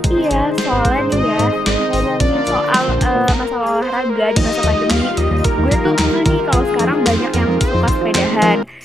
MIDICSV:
0, 0, Header, 1, 7, 480
1, 0, Start_track
1, 0, Tempo, 540541
1, 35, Time_signature, 4, 2, 24, 8
1, 7662, End_track
2, 0, Start_track
2, 0, Title_t, "Analog synth lead"
2, 0, Program_c, 0, 81
2, 516, Note_on_c, 0, 72, 103
2, 962, Note_off_c, 0, 72, 0
2, 997, Note_on_c, 0, 75, 113
2, 1442, Note_off_c, 0, 75, 0
2, 1476, Note_on_c, 0, 75, 111
2, 1922, Note_off_c, 0, 75, 0
2, 1957, Note_on_c, 0, 74, 114
2, 2436, Note_on_c, 0, 72, 100
2, 2449, Note_off_c, 0, 74, 0
2, 2910, Note_off_c, 0, 72, 0
2, 2916, Note_on_c, 0, 70, 82
2, 3244, Note_off_c, 0, 70, 0
2, 3244, Note_on_c, 0, 68, 82
2, 3362, Note_off_c, 0, 68, 0
2, 3394, Note_on_c, 0, 72, 99
2, 3634, Note_on_c, 0, 70, 102
2, 3647, Note_off_c, 0, 72, 0
2, 3873, Note_on_c, 0, 75, 124
2, 3887, Note_off_c, 0, 70, 0
2, 4354, Note_on_c, 0, 77, 115
2, 4367, Note_off_c, 0, 75, 0
2, 4594, Note_on_c, 0, 75, 102
2, 4608, Note_off_c, 0, 77, 0
2, 4830, Note_off_c, 0, 75, 0
2, 4835, Note_on_c, 0, 70, 108
2, 5520, Note_off_c, 0, 70, 0
2, 5554, Note_on_c, 0, 70, 97
2, 5778, Note_off_c, 0, 70, 0
2, 5795, Note_on_c, 0, 68, 110
2, 6275, Note_on_c, 0, 72, 106
2, 6289, Note_off_c, 0, 68, 0
2, 6509, Note_off_c, 0, 72, 0
2, 6514, Note_on_c, 0, 70, 96
2, 6738, Note_off_c, 0, 70, 0
2, 6754, Note_on_c, 0, 72, 105
2, 7201, Note_off_c, 0, 72, 0
2, 7235, Note_on_c, 0, 72, 99
2, 7343, Note_off_c, 0, 72, 0
2, 7475, Note_on_c, 0, 70, 96
2, 7662, Note_off_c, 0, 70, 0
2, 7662, End_track
3, 0, Start_track
3, 0, Title_t, "Analog polysynth"
3, 0, Program_c, 1, 90
3, 34, Note_on_c, 1, 63, 83
3, 34, Note_on_c, 1, 68, 75
3, 34, Note_on_c, 1, 72, 93
3, 1919, Note_off_c, 1, 63, 0
3, 1919, Note_off_c, 1, 68, 0
3, 1919, Note_off_c, 1, 72, 0
3, 1955, Note_on_c, 1, 70, 78
3, 1956, Note_on_c, 1, 62, 69
3, 1956, Note_on_c, 1, 65, 64
3, 2896, Note_off_c, 1, 62, 0
3, 2896, Note_off_c, 1, 65, 0
3, 2896, Note_off_c, 1, 70, 0
3, 3874, Note_on_c, 1, 63, 73
3, 3874, Note_on_c, 1, 65, 66
3, 3874, Note_on_c, 1, 67, 80
3, 5759, Note_off_c, 1, 63, 0
3, 5759, Note_off_c, 1, 65, 0
3, 5759, Note_off_c, 1, 67, 0
3, 5794, Note_on_c, 1, 63, 70
3, 5794, Note_on_c, 1, 65, 64
3, 5794, Note_on_c, 1, 68, 79
3, 7662, Note_off_c, 1, 63, 0
3, 7662, Note_off_c, 1, 65, 0
3, 7662, Note_off_c, 1, 68, 0
3, 7662, End_track
4, 0, Start_track
4, 0, Title_t, "Analog synth pad"
4, 0, Program_c, 2, 89
4, 0, Note_on_c, 2, 51, 83
4, 0, Note_on_c, 2, 63, 89
4, 34, Note_on_c, 2, 48, 80
4, 34, Note_on_c, 2, 56, 74
4, 1919, Note_off_c, 2, 51, 0
4, 1919, Note_off_c, 2, 63, 0
4, 1935, Note_off_c, 2, 48, 0
4, 1935, Note_off_c, 2, 56, 0
4, 1955, Note_on_c, 2, 50, 81
4, 1955, Note_on_c, 2, 53, 72
4, 1956, Note_on_c, 2, 58, 73
4, 1956, Note_on_c, 2, 65, 85
4, 2905, Note_off_c, 2, 53, 0
4, 2906, Note_off_c, 2, 50, 0
4, 2906, Note_off_c, 2, 58, 0
4, 2906, Note_off_c, 2, 65, 0
4, 3874, Note_on_c, 2, 51, 85
4, 3874, Note_on_c, 2, 55, 75
4, 3874, Note_on_c, 2, 58, 76
4, 3875, Note_on_c, 2, 65, 90
4, 5775, Note_off_c, 2, 55, 0
4, 5775, Note_off_c, 2, 58, 0
4, 5793, Note_on_c, 2, 56, 73
4, 5793, Note_on_c, 2, 60, 78
4, 7662, Note_off_c, 2, 51, 0
4, 7662, Note_off_c, 2, 56, 0
4, 7662, Note_off_c, 2, 60, 0
4, 7662, Note_off_c, 2, 65, 0
4, 7662, End_track
5, 0, Start_track
5, 0, Title_t, "Synth arpeggio sound"
5, 0, Program_c, 3, 84
5, 35, Note_on_c, 3, 56, 92
5, 124, Note_off_c, 3, 56, 0
5, 155, Note_on_c, 3, 60, 73
5, 244, Note_off_c, 3, 60, 0
5, 515, Note_on_c, 3, 56, 84
5, 604, Note_off_c, 3, 56, 0
5, 635, Note_on_c, 3, 68, 79
5, 724, Note_off_c, 3, 68, 0
5, 755, Note_on_c, 3, 56, 79
5, 844, Note_off_c, 3, 56, 0
5, 875, Note_on_c, 3, 60, 77
5, 963, Note_off_c, 3, 60, 0
5, 995, Note_on_c, 3, 56, 89
5, 1084, Note_off_c, 3, 56, 0
5, 1115, Note_on_c, 3, 63, 75
5, 1204, Note_off_c, 3, 63, 0
5, 1235, Note_on_c, 3, 56, 75
5, 1324, Note_off_c, 3, 56, 0
5, 1355, Note_on_c, 3, 68, 81
5, 1443, Note_off_c, 3, 68, 0
5, 1475, Note_on_c, 3, 56, 84
5, 1564, Note_off_c, 3, 56, 0
5, 1594, Note_on_c, 3, 60, 75
5, 1683, Note_off_c, 3, 60, 0
5, 1714, Note_on_c, 3, 56, 77
5, 1803, Note_off_c, 3, 56, 0
5, 1834, Note_on_c, 3, 63, 78
5, 1923, Note_off_c, 3, 63, 0
5, 1955, Note_on_c, 3, 53, 92
5, 2043, Note_off_c, 3, 53, 0
5, 2074, Note_on_c, 3, 58, 74
5, 2163, Note_off_c, 3, 58, 0
5, 2434, Note_on_c, 3, 53, 84
5, 2523, Note_off_c, 3, 53, 0
5, 2554, Note_on_c, 3, 65, 78
5, 2643, Note_off_c, 3, 65, 0
5, 2675, Note_on_c, 3, 53, 78
5, 2764, Note_off_c, 3, 53, 0
5, 2794, Note_on_c, 3, 58, 76
5, 2883, Note_off_c, 3, 58, 0
5, 3875, Note_on_c, 3, 53, 94
5, 3963, Note_off_c, 3, 53, 0
5, 4115, Note_on_c, 3, 53, 81
5, 4204, Note_off_c, 3, 53, 0
5, 4235, Note_on_c, 3, 63, 75
5, 4323, Note_off_c, 3, 63, 0
5, 4474, Note_on_c, 3, 65, 80
5, 4563, Note_off_c, 3, 65, 0
5, 4595, Note_on_c, 3, 53, 81
5, 4684, Note_off_c, 3, 53, 0
5, 4715, Note_on_c, 3, 55, 78
5, 4804, Note_off_c, 3, 55, 0
5, 4955, Note_on_c, 3, 63, 81
5, 5043, Note_off_c, 3, 63, 0
5, 5074, Note_on_c, 3, 53, 80
5, 5163, Note_off_c, 3, 53, 0
5, 5194, Note_on_c, 3, 65, 78
5, 5283, Note_off_c, 3, 65, 0
5, 5314, Note_on_c, 3, 53, 84
5, 5403, Note_off_c, 3, 53, 0
5, 5433, Note_on_c, 3, 55, 76
5, 5523, Note_off_c, 3, 55, 0
5, 5555, Note_on_c, 3, 53, 80
5, 5643, Note_off_c, 3, 53, 0
5, 5674, Note_on_c, 3, 63, 80
5, 5763, Note_off_c, 3, 63, 0
5, 5794, Note_on_c, 3, 53, 92
5, 5883, Note_off_c, 3, 53, 0
5, 6034, Note_on_c, 3, 53, 82
5, 6123, Note_off_c, 3, 53, 0
5, 6154, Note_on_c, 3, 63, 74
5, 6243, Note_off_c, 3, 63, 0
5, 6394, Note_on_c, 3, 65, 78
5, 6483, Note_off_c, 3, 65, 0
5, 6515, Note_on_c, 3, 53, 78
5, 6603, Note_off_c, 3, 53, 0
5, 6634, Note_on_c, 3, 56, 74
5, 6723, Note_off_c, 3, 56, 0
5, 6874, Note_on_c, 3, 63, 77
5, 6963, Note_off_c, 3, 63, 0
5, 6994, Note_on_c, 3, 53, 81
5, 7083, Note_off_c, 3, 53, 0
5, 7114, Note_on_c, 3, 65, 84
5, 7203, Note_off_c, 3, 65, 0
5, 7235, Note_on_c, 3, 53, 82
5, 7323, Note_off_c, 3, 53, 0
5, 7354, Note_on_c, 3, 56, 78
5, 7443, Note_off_c, 3, 56, 0
5, 7475, Note_on_c, 3, 53, 80
5, 7563, Note_off_c, 3, 53, 0
5, 7595, Note_on_c, 3, 63, 81
5, 7662, Note_off_c, 3, 63, 0
5, 7662, End_track
6, 0, Start_track
6, 0, Title_t, "Analog synth bass"
6, 0, Program_c, 4, 38
6, 35, Note_on_c, 4, 32, 113
6, 130, Note_off_c, 4, 32, 0
6, 274, Note_on_c, 4, 32, 101
6, 369, Note_off_c, 4, 32, 0
6, 634, Note_on_c, 4, 32, 93
6, 729, Note_off_c, 4, 32, 0
6, 875, Note_on_c, 4, 44, 96
6, 970, Note_off_c, 4, 44, 0
6, 994, Note_on_c, 4, 32, 105
6, 1090, Note_off_c, 4, 32, 0
6, 1234, Note_on_c, 4, 44, 102
6, 1330, Note_off_c, 4, 44, 0
6, 1474, Note_on_c, 4, 32, 100
6, 1570, Note_off_c, 4, 32, 0
6, 1714, Note_on_c, 4, 32, 105
6, 1810, Note_off_c, 4, 32, 0
6, 1955, Note_on_c, 4, 34, 102
6, 2050, Note_off_c, 4, 34, 0
6, 2195, Note_on_c, 4, 34, 105
6, 2290, Note_off_c, 4, 34, 0
6, 2555, Note_on_c, 4, 34, 94
6, 2650, Note_off_c, 4, 34, 0
6, 2795, Note_on_c, 4, 46, 95
6, 2890, Note_off_c, 4, 46, 0
6, 3875, Note_on_c, 4, 39, 103
6, 3970, Note_off_c, 4, 39, 0
6, 4115, Note_on_c, 4, 39, 102
6, 4210, Note_off_c, 4, 39, 0
6, 4354, Note_on_c, 4, 39, 103
6, 4449, Note_off_c, 4, 39, 0
6, 4594, Note_on_c, 4, 39, 104
6, 4689, Note_off_c, 4, 39, 0
6, 4714, Note_on_c, 4, 39, 94
6, 4809, Note_off_c, 4, 39, 0
6, 4954, Note_on_c, 4, 39, 101
6, 5049, Note_off_c, 4, 39, 0
6, 5194, Note_on_c, 4, 51, 98
6, 5289, Note_off_c, 4, 51, 0
6, 5314, Note_on_c, 4, 39, 105
6, 5410, Note_off_c, 4, 39, 0
6, 5556, Note_on_c, 4, 51, 101
6, 5650, Note_off_c, 4, 51, 0
6, 5795, Note_on_c, 4, 41, 103
6, 5890, Note_off_c, 4, 41, 0
6, 6035, Note_on_c, 4, 41, 107
6, 6130, Note_off_c, 4, 41, 0
6, 6275, Note_on_c, 4, 41, 97
6, 6370, Note_off_c, 4, 41, 0
6, 6516, Note_on_c, 4, 41, 100
6, 6610, Note_off_c, 4, 41, 0
6, 6636, Note_on_c, 4, 41, 91
6, 6731, Note_off_c, 4, 41, 0
6, 6875, Note_on_c, 4, 41, 106
6, 6970, Note_off_c, 4, 41, 0
6, 7116, Note_on_c, 4, 53, 98
6, 7210, Note_off_c, 4, 53, 0
6, 7235, Note_on_c, 4, 41, 96
6, 7330, Note_off_c, 4, 41, 0
6, 7476, Note_on_c, 4, 53, 102
6, 7571, Note_off_c, 4, 53, 0
6, 7662, End_track
7, 0, Start_track
7, 0, Title_t, "Drums"
7, 35, Note_on_c, 9, 36, 111
7, 35, Note_on_c, 9, 42, 81
7, 123, Note_off_c, 9, 42, 0
7, 124, Note_off_c, 9, 36, 0
7, 273, Note_on_c, 9, 42, 71
7, 361, Note_off_c, 9, 42, 0
7, 515, Note_on_c, 9, 38, 109
7, 518, Note_on_c, 9, 42, 70
7, 604, Note_off_c, 9, 38, 0
7, 606, Note_off_c, 9, 42, 0
7, 752, Note_on_c, 9, 36, 97
7, 753, Note_on_c, 9, 42, 73
7, 841, Note_off_c, 9, 36, 0
7, 842, Note_off_c, 9, 42, 0
7, 994, Note_on_c, 9, 42, 76
7, 1083, Note_off_c, 9, 42, 0
7, 1237, Note_on_c, 9, 42, 65
7, 1326, Note_off_c, 9, 42, 0
7, 1475, Note_on_c, 9, 38, 110
7, 1475, Note_on_c, 9, 42, 76
7, 1564, Note_off_c, 9, 38, 0
7, 1564, Note_off_c, 9, 42, 0
7, 1715, Note_on_c, 9, 46, 72
7, 1804, Note_off_c, 9, 46, 0
7, 1955, Note_on_c, 9, 36, 108
7, 1955, Note_on_c, 9, 42, 80
7, 2043, Note_off_c, 9, 42, 0
7, 2044, Note_off_c, 9, 36, 0
7, 2192, Note_on_c, 9, 42, 72
7, 2281, Note_off_c, 9, 42, 0
7, 2434, Note_on_c, 9, 38, 107
7, 2437, Note_on_c, 9, 42, 72
7, 2523, Note_off_c, 9, 38, 0
7, 2525, Note_off_c, 9, 42, 0
7, 2672, Note_on_c, 9, 36, 95
7, 2673, Note_on_c, 9, 42, 74
7, 2761, Note_off_c, 9, 36, 0
7, 2762, Note_off_c, 9, 42, 0
7, 2914, Note_on_c, 9, 38, 89
7, 2915, Note_on_c, 9, 36, 109
7, 3003, Note_off_c, 9, 36, 0
7, 3003, Note_off_c, 9, 38, 0
7, 3874, Note_on_c, 9, 42, 85
7, 3874, Note_on_c, 9, 49, 94
7, 3875, Note_on_c, 9, 36, 116
7, 3963, Note_off_c, 9, 42, 0
7, 3963, Note_off_c, 9, 49, 0
7, 3964, Note_off_c, 9, 36, 0
7, 4112, Note_on_c, 9, 42, 71
7, 4201, Note_off_c, 9, 42, 0
7, 4355, Note_on_c, 9, 38, 112
7, 4355, Note_on_c, 9, 39, 95
7, 4357, Note_on_c, 9, 42, 70
7, 4443, Note_off_c, 9, 38, 0
7, 4443, Note_off_c, 9, 39, 0
7, 4446, Note_off_c, 9, 42, 0
7, 4593, Note_on_c, 9, 42, 75
7, 4682, Note_off_c, 9, 42, 0
7, 4834, Note_on_c, 9, 42, 79
7, 4836, Note_on_c, 9, 36, 92
7, 4923, Note_off_c, 9, 42, 0
7, 4925, Note_off_c, 9, 36, 0
7, 5073, Note_on_c, 9, 36, 87
7, 5077, Note_on_c, 9, 42, 66
7, 5162, Note_off_c, 9, 36, 0
7, 5166, Note_off_c, 9, 42, 0
7, 5315, Note_on_c, 9, 38, 113
7, 5315, Note_on_c, 9, 39, 92
7, 5315, Note_on_c, 9, 42, 80
7, 5404, Note_off_c, 9, 38, 0
7, 5404, Note_off_c, 9, 39, 0
7, 5404, Note_off_c, 9, 42, 0
7, 5556, Note_on_c, 9, 36, 101
7, 5556, Note_on_c, 9, 42, 71
7, 5644, Note_off_c, 9, 36, 0
7, 5644, Note_off_c, 9, 42, 0
7, 5795, Note_on_c, 9, 36, 115
7, 5795, Note_on_c, 9, 42, 84
7, 5884, Note_off_c, 9, 36, 0
7, 5884, Note_off_c, 9, 42, 0
7, 6032, Note_on_c, 9, 42, 70
7, 6121, Note_off_c, 9, 42, 0
7, 6275, Note_on_c, 9, 38, 112
7, 6275, Note_on_c, 9, 39, 92
7, 6278, Note_on_c, 9, 42, 72
7, 6364, Note_off_c, 9, 38, 0
7, 6364, Note_off_c, 9, 39, 0
7, 6366, Note_off_c, 9, 42, 0
7, 6514, Note_on_c, 9, 42, 74
7, 6603, Note_off_c, 9, 42, 0
7, 6755, Note_on_c, 9, 42, 79
7, 6757, Note_on_c, 9, 36, 95
7, 6844, Note_off_c, 9, 42, 0
7, 6845, Note_off_c, 9, 36, 0
7, 6994, Note_on_c, 9, 36, 90
7, 6998, Note_on_c, 9, 42, 65
7, 7083, Note_off_c, 9, 36, 0
7, 7087, Note_off_c, 9, 42, 0
7, 7236, Note_on_c, 9, 38, 110
7, 7236, Note_on_c, 9, 39, 95
7, 7236, Note_on_c, 9, 42, 78
7, 7325, Note_off_c, 9, 38, 0
7, 7325, Note_off_c, 9, 39, 0
7, 7325, Note_off_c, 9, 42, 0
7, 7476, Note_on_c, 9, 42, 74
7, 7565, Note_off_c, 9, 42, 0
7, 7662, End_track
0, 0, End_of_file